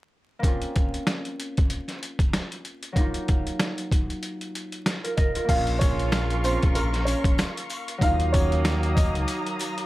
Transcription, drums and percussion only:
0.43 kick loud
0.43 closed hi-hat medium
0.62 closed hi-hat medium
0.76 kick medium
0.76 closed hi-hat medium
0.94 closed hi-hat soft
1.07 snare loud
1.07 snare medium
1.07 closed hi-hat medium
1.25 closed hi-hat medium
1.40 closed hi-hat medium
1.57 kick medium
1.57 closed hi-hat soft
1.70 closed hi-hat medium
1.88 snare soft
1.88 closed hi-hat medium
2.03 closed hi-hat medium
2.19 kick medium
2.19 closed hi-hat medium
2.33 snare loud
2.33 snare medium
2.33 closed hi-hat medium
2.52 closed hi-hat medium
2.65 closed hi-hat medium
2.83 closed hi-hat medium
2.96 kick loud
2.96 closed hi-hat medium
3.14 closed hi-hat medium
3.28 kick medium
3.28 closed hi-hat medium
3.47 closed hi-hat soft
3.59 snare loud
3.59 snare medium
3.59 closed hi-hat medium
3.78 closed hi-hat medium
3.91 kick medium
3.91 closed hi-hat medium
4.10 closed hi-hat soft
4.23 closed hi-hat medium
4.41 closed hi-hat medium
4.55 closed hi-hat medium
4.72 closed hi-hat medium
4.86 snare loud
4.86 snare medium
4.86 closed hi-hat loud
5.05 closed hi-hat medium
5.18 kick medium
5.18 closed hi-hat medium
5.35 closed hi-hat medium
5.49 kick loud
5.49 closed hi-hat loud
5.49 crash loud
5.49 sleigh bells medium
5.67 closed hi-hat medium
5.81 kick loud
5.81 closed hi-hat medium
5.81 sleigh bells medium
5.99 closed hi-hat soft
6.12 snare loud
6.12 closed hi-hat loud
6.12 sleigh bells medium
6.30 closed hi-hat medium
6.44 closed hi-hat medium
6.44 sleigh bells medium
6.63 kick loud
6.63 closed hi-hat soft
6.75 closed hi-hat medium
6.75 sleigh bells medium
6.93 snare soft
6.93 closed hi-hat medium
7.07 closed hi-hat medium
7.07 sleigh bells medium
7.24 kick medium
7.24 closed hi-hat medium
7.38 snare loud
7.38 snare medium
7.38 closed hi-hat loud
7.38 sleigh bells soft
7.57 closed hi-hat medium
7.70 closed hi-hat medium
7.70 sleigh bells medium
7.88 closed hi-hat medium
8.01 kick loud
8.01 closed hi-hat medium
8.01 sleigh bells medium
8.20 closed hi-hat medium
8.34 kick loud
8.34 closed hi-hat medium
8.34 sleigh bells medium
8.52 closed hi-hat soft
8.65 snare loud
8.65 closed hi-hat loud
8.65 sleigh bells medium
8.83 closed hi-hat medium
8.97 kick medium
8.97 closed hi-hat medium
8.97 sleigh bells medium
9.15 closed hi-hat soft
9.28 closed hi-hat medium
9.28 sleigh bells soft
9.46 closed hi-hat medium
9.59 closed hi-hat medium
9.59 sleigh bells medium
9.78 closed hi-hat medium

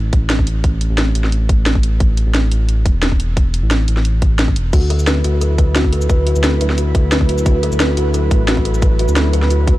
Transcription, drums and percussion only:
0.13 kick loud
0.13 closed hi-hat medium
0.30 snare loud
0.30 closed hi-hat medium
0.39 kick medium
0.47 closed hi-hat medium
0.64 kick loud
0.64 closed hi-hat medium
0.81 closed hi-hat medium
0.98 snare loud
0.98 closed hi-hat medium
1.15 closed hi-hat medium
1.24 snare soft
1.32 closed hi-hat medium
1.49 kick loud
1.49 closed hi-hat medium
1.66 snare loud
1.66 closed hi-hat medium
1.75 kick medium
1.83 closed hi-hat medium
2.00 kick loud
2.00 closed hi-hat medium
2.17 closed hi-hat medium
2.35 snare loud
2.35 closed hi-hat medium
2.52 closed hi-hat medium
2.69 closed hi-hat medium
2.86 kick loud
2.86 closed hi-hat medium
3.03 snare loud
3.03 closed hi-hat medium
3.12 kick medium
3.20 closed hi-hat medium
3.37 kick loud
3.37 closed hi-hat medium
3.54 closed hi-hat loud
3.71 snare loud
3.71 closed hi-hat medium
3.88 closed hi-hat loud
3.97 snare soft
4.05 closed hi-hat medium
4.22 kick loud
4.22 closed hi-hat loud
4.39 snare loud
4.39 closed hi-hat medium
4.48 kick medium
4.56 closed hi-hat loud
4.73 kick loud
4.73 closed hi-hat medium
4.73 crash medium
4.73 cabasa soft
4.90 closed hi-hat loud
4.99 cabasa medium
5.07 snare loud
5.07 closed hi-hat medium
5.07 cabasa soft
5.24 closed hi-hat loud
5.24 cabasa soft
5.41 closed hi-hat medium
5.41 cabasa medium
5.58 kick loud
5.58 closed hi-hat medium
5.58 cabasa soft
5.76 snare loud
5.76 closed hi-hat medium
5.76 cabasa soft
5.84 kick medium
5.93 closed hi-hat loud
6.02 cabasa medium
6.10 kick loud
6.10 closed hi-hat medium
6.10 cabasa soft
6.27 closed hi-hat loud
6.36 cabasa medium
6.44 snare loud
6.44 closed hi-hat medium
6.44 cabasa soft
6.61 closed hi-hat medium
6.61 cabasa soft
6.70 snare soft
6.78 closed hi-hat medium
6.78 cabasa soft
6.95 kick loud
6.95 closed hi-hat medium
6.95 cabasa soft
7.12 snare loud
7.12 closed hi-hat medium
7.12 cabasa soft
7.21 kick medium
7.29 closed hi-hat medium
7.38 cabasa medium
7.46 kick loud
7.46 closed hi-hat medium
7.46 cabasa soft
7.63 closed hi-hat medium
7.72 cabasa medium
7.80 snare loud
7.80 closed hi-hat medium
7.80 cabasa soft
7.97 closed hi-hat medium
7.97 cabasa soft
8.14 closed hi-hat medium
8.14 cabasa soft
8.31 kick loud
8.31 closed hi-hat medium
8.31 cabasa soft
8.48 snare loud
8.48 closed hi-hat medium
8.48 cabasa soft
8.57 kick medium
8.65 closed hi-hat medium
8.74 cabasa medium
8.82 kick loud
8.82 closed hi-hat medium
8.82 cabasa soft
8.99 closed hi-hat medium
9.08 cabasa medium
9.16 snare loud
9.16 closed hi-hat medium
9.16 cabasa soft
9.33 closed hi-hat medium
9.33 cabasa soft
9.42 snare soft
9.51 closed hi-hat medium
9.51 cabasa soft
9.67 kick loud
9.67 closed hi-hat medium
9.67 cabasa soft

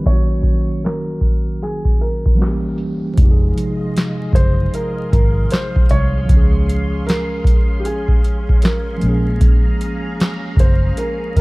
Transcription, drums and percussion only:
0.06 kick loud
0.06 closed hi-hat medium
0.43 kick medium
0.43 closed hi-hat medium
0.85 snare loud
0.85 closed hi-hat medium
1.21 kick medium
1.21 closed hi-hat medium
1.62 snare soft
1.62 closed hi-hat medium
1.85 kick medium
2.02 closed hi-hat medium
2.26 kick medium
2.39 snare medium
2.39 closed hi-hat medium
2.78 closed hi-hat soft
3.17 kick loud
3.17 closed hi-hat medium
3.58 closed hi-hat medium
3.97 snare loud
3.97 closed hi-hat medium
4.33 kick medium
4.33 closed hi-hat medium
4.74 closed hi-hat medium
5.13 kick medium
5.13 closed hi-hat medium
5.50 snare loud
5.50 closed hi-hat medium
5.76 kick medium
5.89 closed hi-hat medium
6.29 kick loud
6.29 closed hi-hat medium
6.69 closed hi-hat medium
7.09 snare loud
7.09 closed hi-hat medium
7.45 kick medium
7.45 closed hi-hat medium
7.85 closed hi-hat medium
8.08 kick medium
8.24 closed hi-hat medium
8.49 kick medium
8.62 snare loud
8.62 closed hi-hat medium
9.01 closed hi-hat medium
9.41 kick loud
9.41 closed hi-hat medium
9.81 closed hi-hat medium
10.20 snare loud
10.20 closed hi-hat medium
10.57 kick medium
10.57 closed hi-hat medium
10.97 closed hi-hat medium
11.36 kick medium
11.36 closed hi-hat medium

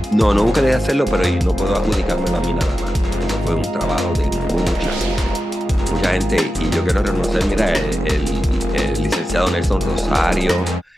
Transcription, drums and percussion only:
0.04 closed hi-hat medium
0.12 closed hi-hat soft
0.21 kick loud
0.21 closed hi-hat medium
0.29 snare soft
0.38 closed hi-hat medium
0.47 snare soft
0.55 snare loud
0.55 closed hi-hat medium
0.72 closed hi-hat medium
0.89 closed hi-hat medium
1.07 closed hi-hat medium
1.15 snare soft
1.24 snare loud
1.24 closed hi-hat medium
1.41 kick loud
1.41 closed hi-hat medium
1.50 closed hi-hat soft
1.58 closed hi-hat medium
1.67 closed hi-hat soft
1.75 closed hi-hat medium
1.84 snare medium
1.92 kick medium
1.92 snare loud
1.92 closed hi-hat medium
2.09 closed hi-hat medium
2.18 closed hi-hat soft
2.27 closed hi-hat medium
2.35 closed hi-hat soft
2.44 closed hi-hat medium
2.61 kick loud
2.61 snare loud
2.61 closed hi-hat medium
2.61 closed hi-hat loud
2.69 snare soft
2.78 snare soft
2.78 closed hi-hat medium
2.87 snare soft
2.87 closed hi-hat soft
2.95 kick loud
2.95 closed hi-hat medium
3.04 snare soft
3.12 closed hi-hat medium
3.21 snare soft
3.29 snare loud
3.29 closed hi-hat medium
3.47 closed hi-hat medium
3.64 closed hi-hat medium
3.81 closed hi-hat medium
3.89 snare medium
3.98 snare loud
3.98 closed hi-hat medium
4.15 kick loud
4.15 closed hi-hat medium
4.24 closed hi-hat soft
4.32 closed hi-hat medium
4.41 closed hi-hat soft
4.49 closed hi-hat medium
4.58 snare medium
4.58 closed hi-hat soft
4.67 kick medium
4.67 snare loud
4.67 closed hi-hat medium
4.67 closed hi-hat loud
4.75 closed hi-hat soft
4.84 closed hi-hat medium
4.92 closed hi-hat soft
5.01 closed hi-hat loud
5.01 closed hi-hat medium
5.09 closed hi-hat soft
5.18 kick medium
5.18 snare loud
5.18 closed hi-hat medium
5.35 closed hi-hat medium
5.35 closed hi-hat loud
5.52 closed hi-hat medium
5.61 closed hi-hat soft
5.69 kick loud
5.69 closed hi-hat medium
5.78 snare soft
5.87 closed hi-hat medium
5.87 shaker medium
5.95 snare soft
6.04 snare loud
6.04 snare soft
6.04 closed hi-hat medium
6.12 shaker soft
6.21 closed hi-hat medium
6.21 shaker medium
6.29 shaker soft
6.38 snare loud
6.38 closed hi-hat medium
6.55 closed hi-hat medium
6.55 shaker medium
6.64 snare medium
6.72 snare loud
6.72 snare soft
6.72 closed hi-hat medium
6.72 closed hi-hat loud
6.89 kick loud
6.89 closed hi-hat medium
6.89 shaker medium
6.98 closed hi-hat soft
7.07 closed hi-hat medium
7.15 closed hi-hat soft
7.24 closed hi-hat medium
7.24 shaker medium
7.32 snare medium
7.41 kick medium
7.41 snare loud
7.41 closed hi-hat medium
7.49 shaker soft
7.58 closed hi-hat medium
7.58 shaker medium
7.67 closed hi-hat soft
7.67 shaker soft
7.75 snare loud
7.75 closed hi-hat medium
7.84 closed hi-hat soft
7.92 closed hi-hat medium
7.92 shaker medium
8.09 kick loud
8.09 snare loud
8.09 snare medium
8.09 closed hi-hat medium
8.18 snare soft
8.27 snare soft
8.27 closed hi-hat medium
8.27 shaker medium
8.35 snare soft
8.35 closed hi-hat soft
8.44 kick loud
8.44 closed hi-hat medium
8.52 snare soft
8.61 closed hi-hat medium
8.61 shaker medium
8.69 snare soft
8.78 snare loud
8.78 snare soft
8.78 closed hi-hat medium
8.87 shaker soft
8.95 closed hi-hat medium
8.95 shaker medium
9.04 shaker soft
9.12 snare loud
9.12 closed hi-hat medium
9.29 closed hi-hat medium
9.29 shaker medium
9.38 snare soft
9.47 snare loud
9.47 snare soft
9.47 closed hi-hat medium
9.64 kick loud
9.64 closed hi-hat medium
9.64 shaker medium
9.72 closed hi-hat soft
9.81 closed hi-hat medium
9.89 closed hi-hat soft
9.98 closed hi-hat medium
9.98 shaker medium
10.07 snare medium
10.15 kick medium
10.15 snare loud
10.15 closed hi-hat medium
10.24 closed hi-hat soft
10.24 shaker soft
10.32 closed hi-hat medium
10.32 shaker medium
10.41 closed hi-hat soft
10.41 shaker soft
10.49 snare loud
10.49 closed hi-hat medium
10.58 closed hi-hat soft
10.67 snare loud
10.67 closed hi-hat medium
10.67 shaker medium

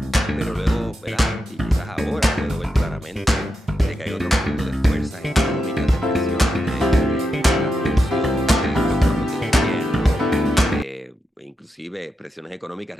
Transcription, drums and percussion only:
0.02 closed hi-hat medium
0.02 high conga medium
0.14 kick medium
0.14 snare loud
0.14 clap medium
0.14 muted conga soft
0.28 high conga medium
0.41 closed hi-hat medium
0.41 low conga medium
0.54 closed hi-hat soft
0.67 kick loud
0.67 closed hi-hat medium
0.67 muted conga soft
0.67 low conga medium
0.80 closed hi-hat soft
0.93 closed hi-hat medium
1.07 closed hi-hat medium
1.19 kick loud
1.19 snare loud
1.19 clap medium
1.19 muted conga soft
1.32 muted conga soft
1.32 high conga medium
1.46 closed hi-hat medium
1.59 closed hi-hat soft
1.59 high conga soft
1.59 low conga medium
1.71 kick loud
1.71 closed hi-hat medium
1.71 muted conga soft
1.85 muted conga soft
1.98 closed hi-hat medium
1.98 high conga medium
2.11 closed hi-hat medium
2.11 high conga medium
2.23 kick loud
2.23 snare loud
2.23 clap medium
2.23 muted conga soft
2.37 closed hi-hat soft
2.37 muted conga soft
2.37 high conga medium
2.50 closed hi-hat medium
2.50 low conga medium
2.63 closed hi-hat soft
2.75 kick loud
2.75 closed hi-hat medium
2.75 muted conga soft
2.75 low conga medium
3.02 closed hi-hat medium
3.16 closed hi-hat medium
3.28 kick loud
3.28 snare loud
3.28 clap medium
3.41 closed hi-hat soft
3.41 muted conga soft
3.41 high conga medium
3.54 closed hi-hat medium
3.67 closed hi-hat soft
3.67 high conga medium
3.67 low conga medium
3.80 kick loud
3.80 closed hi-hat medium
3.80 muted conga soft
3.94 closed hi-hat soft
3.94 muted conga soft
4.06 closed hi-hat medium
4.06 high conga medium
4.19 closed hi-hat medium
4.19 high conga medium
4.32 kick medium
4.32 snare loud
4.32 clap medium
4.32 muted conga soft
4.46 muted conga soft
4.46 high conga medium
4.58 closed hi-hat medium
4.58 low conga medium
4.72 closed hi-hat soft
4.84 kick loud
4.84 closed hi-hat loud
4.84 muted conga soft
4.84 low conga medium
4.98 closed hi-hat soft
5.10 closed hi-hat medium
5.24 closed hi-hat medium
5.37 kick loud
5.37 snare loud
5.37 clap medium
5.50 muted conga soft
5.50 high conga medium
5.63 closed hi-hat medium
5.76 closed hi-hat soft
5.76 high conga medium
5.76 low conga medium
5.88 kick loud
5.88 closed hi-hat loud
5.88 muted conga soft
6.02 closed hi-hat soft
6.02 muted conga soft
6.15 closed hi-hat medium
6.15 high conga medium
6.28 closed hi-hat medium
6.28 high conga medium
6.40 kick loud
6.40 snare loud
6.40 clap medium
6.40 muted conga soft
6.55 closed hi-hat soft
6.55 muted conga soft
6.55 high conga medium
6.67 open hi-hat medium
6.67 low conga medium
6.80 closed hi-hat medium
6.93 kick loud
6.93 closed hi-hat medium
6.93 low conga medium
7.19 closed hi-hat medium
7.33 closed hi-hat medium
7.45 kick loud
7.45 snare loud
7.45 clap loud
7.45 muted conga soft
7.58 closed hi-hat soft
7.58 high conga medium
7.71 closed hi-hat medium
7.85 closed hi-hat medium
7.85 high conga medium
7.85 low conga medium
7.97 kick loud
7.97 closed hi-hat medium
7.97 muted conga soft
8.11 closed hi-hat soft
8.11 muted conga soft
8.24 closed hi-hat medium
8.24 high conga medium
8.37 closed hi-hat medium
8.37 high conga medium
8.50 kick loud
8.50 snare loud
8.50 clap loud
8.63 muted conga soft
8.63 high conga medium
8.76 open hi-hat medium
8.76 low conga medium
8.89 closed hi-hat medium
9.02 kick loud
9.02 closed hi-hat medium
9.02 muted conga soft
9.02 low conga medium
9.15 closed hi-hat soft
9.28 closed hi-hat medium
9.42 closed hi-hat medium
9.54 kick loud
9.54 snare loud
9.54 clap medium
9.67 closed hi-hat soft
9.67 muted conga soft
9.67 high conga medium
9.80 closed hi-hat medium
9.93 closed hi-hat medium
9.93 high conga soft
9.93 low conga medium
10.06 kick loud
10.06 closed hi-hat loud
10.06 muted conga soft
10.20 closed hi-hat soft
10.20 muted conga soft
10.32 closed hi-hat medium
10.32 high conga medium
10.45 closed hi-hat medium
10.45 high conga medium
10.58 kick loud
10.58 snare loud
10.58 clap loud
10.58 muted conga soft
10.72 closed hi-hat soft
10.72 muted conga soft
10.72 high conga medium

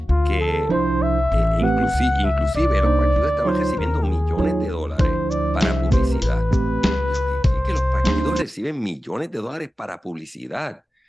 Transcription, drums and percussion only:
4.99 kick loud
4.99 closed hi-hat medium
5.31 shaker soft
5.61 snare loud
5.61 closed hi-hat medium
5.92 kick medium
5.92 closed hi-hat medium
5.92 shaker medium
6.22 closed hi-hat medium
6.53 kick medium
6.53 shaker medium
6.83 snare loud
6.83 closed hi-hat medium
7.14 shaker medium
7.44 kick loud
7.44 closed hi-hat medium
7.76 shaker soft
8.05 snare loud
8.05 closed hi-hat medium
8.36 closed hi-hat medium
8.36 shaker medium

